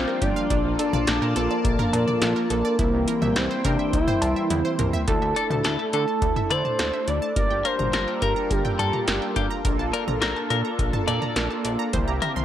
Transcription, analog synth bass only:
0.22 G1
0.50 A#1
0.64 A#1
0.93 A#1
1.07 A#1
1.22 A#2
1.36 A#1
1.65 A#1
1.93 A#2
2.22 A#1
2.50 A#1
2.79 C2
2.93 C2
3.22 C2
3.36 C2
3.65 C3
3.93 C2
4.22 C2
4.50 E2
4.79 C2
5.08 D2
5.22 D2
5.50 D2
5.65 D2
5.93 D3
6.22 D2
6.50 D3
6.79 D2
7.08 D2
7.36 G1
7.51 G1
7.79 G1
7.94 G1
8.22 G2
8.50 G1
8.79 G2
9.07 G1
9.36 G2
9.65 A#1
9.79 A#1
10.08 A#1
10.22 A#1
10.50 A#2
10.79 A#1
11.08 A#2
11.36 A#1
11.65 A#1
11.93 C2
12.08 C2
12.36 C2

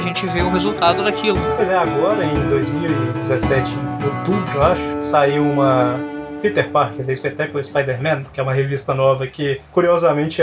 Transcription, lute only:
Already playing: F#3
0.14 B2 F#3
0.27 B2 F#3
0.39 D3 A3
0.64 D3 A3
0.75 D3 A3
0.87 D3 A3
1.12 D3 A3
1.36 D3 A3
1.61 D3 A3
1.86 D3 A3
2.10 D3 A3
2.22 D3 A3
2.35 A2 E3
2.62 A2 E3
2.74 A2 E3
2.88 A2 E3
3.14 A2 E3
3.42 B2 F#3
3.71 B2 F#3
4.00 B2 F#3
4.31 B2 F#3
4.47 B2 F#3
4.61 D3
4.65 A3

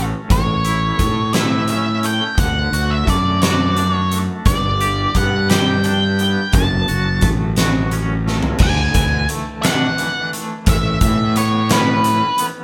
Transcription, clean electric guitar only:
Already playing: A3 C#4 F#4
0.29 A2
0.65 E4
0.99 A3
1.34 E4
1.70 C#4
2.04 A3
2.38 D3
2.73 F#4
3.08 A3
3.43 F#4
3.78 D4
4.12 A3
4.46 G2
4.81 G4
5.16 B3
5.50 G4
5.86 D4
6.21 B3
6.55 F#2
6.88 F#4
7.24 A3
7.58 F#4
7.93 C#4
8.27 A3
8.61 D3
8.95 E3
9.30 A3
9.64 D4
9.99 E3
10.33 A3
10.68 A2
11.02 E3
11.37 B3
11.71 C#4
12.05 E3
12.39 B3

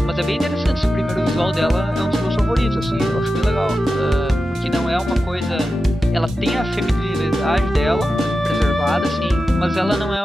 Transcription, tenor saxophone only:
Already playing: D4
0.65 D#4
2.39 E4
2.99 G4
3.43 A4
3.78 G4
3.87 G4
4.30 F4
6.46 F4
6.89 G4
7.76 A4
8.02 D5
9.31 E4
9.93 G4

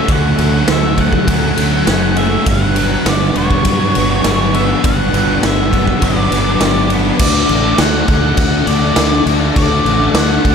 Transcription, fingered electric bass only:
0.09 D2
0.39 D2
0.68 D2
1.28 D2
1.58 D2
1.87 F#1
2.47 G1
3.06 G1
3.36 E1
3.65 G2
3.96 G1
4.25 G1
4.84 G1
5.13 G1
5.43 G1
6.02 G1
6.31 G1
6.60 G1
7.20 D2
7.50 A1
7.79 D2
8.09 D2
8.37 D2
8.67 D2
8.97 D2
9.26 D2
9.56 D2
9.85 A1
10.14 D2
10.45 D2

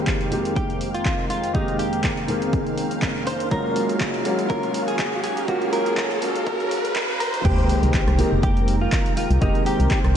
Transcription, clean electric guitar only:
0.56 G4
0.95 F4
1.30 F4
1.55 D#4
1.79 G4
3.27 C5
3.51 A#4
4.50 A#4
4.88 G#4
5.24 G#4
5.48 F#4
5.73 A#4
7.20 A#4
7.45 G4
8.43 G4
8.81 F4
9.17 F4
9.42 D#4
9.66 G4

